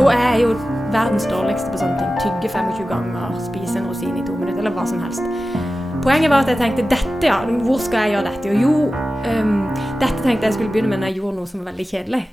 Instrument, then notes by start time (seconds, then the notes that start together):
grand piano
Already playing: C2
0.30 G2
0.67 C3
1.05 A3 C5
1.23 D5
1.42 C4 E5
1.80 C3 F5
1.98 G5
2.17 C4 A5
2.54 A3 A5
2.92 A#2
3.29 F3
3.67 A#3
4.05 C#4
4.42 F4
4.79 A#3
5.18 F4
5.55 F2
5.92 C3
6.30 A3
6.68 C4
7.05 F4
7.42 A3
7.79 F4
8.17 C4
8.55 C3
8.93 C2
9.30 G2
9.68 C3
10.05 E3
10.42 G3
10.80 C3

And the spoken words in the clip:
Og jeg er jo verdens dårligste på sånne ting. Tygge 25 ganger, spise en rosin i to minutter, eller hva som helst. Poenget var at jeg tenkte dette, ja. Hvor skal jeg gjøre dette? Og jo, um, dette tenkte jeg skulle begynne med når jeg gjorde noe som var veldig kjedelig.